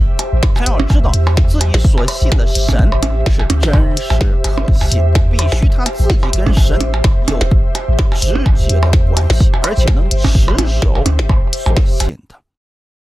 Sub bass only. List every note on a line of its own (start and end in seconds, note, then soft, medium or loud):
0.32 0.41 A1 medium
0.66 0.86 G1 medium
0.90 1.01 A1 medium
1.03 1.12 C2 loud
1.14 1.70 E2 medium
1.74 1.83 A1 loud
2.21 2.30 A1 medium
2.55 2.75 G1 medium
2.79 3.23 A1 medium
3.26 3.46 A1 medium
3.50 3.65 D2 loud
3.63 3.72 G1 loud
3.73 3.84 A1 loud
4.10 4.19 A1 medium
4.44 4.64 G1 medium
4.68 4.79 A1 medium
4.81 4.90 C2 loud
4.92 5.48 E2 loud
5.52 5.61 A1 loud
5.99 6.08 A1 medium
6.33 6.53 G1 medium
6.57 7.01 A1 medium
7.04 7.15 G1 loud
7.28 7.39 E1 medium
7.41 7.50 E1 loud
7.51 7.62 A1 loud
7.88 7.97 A1 medium
8.22 8.42 G1 medium
8.46 8.57 A1 medium
8.59 8.68 C2 loud
8.69 9.26 E2 loud
9.30 9.39 A1 loud
9.77 9.86 A1 medium
10.11 10.31 G1 medium
10.35 10.79 A1 medium
10.82 11.02 A1 medium
11.06 11.20 D2 medium
11.19 11.28 G1 loud
11.29 11.40 A1 loud
11.66 11.75 A1 medium
12.00 12.09 G1 medium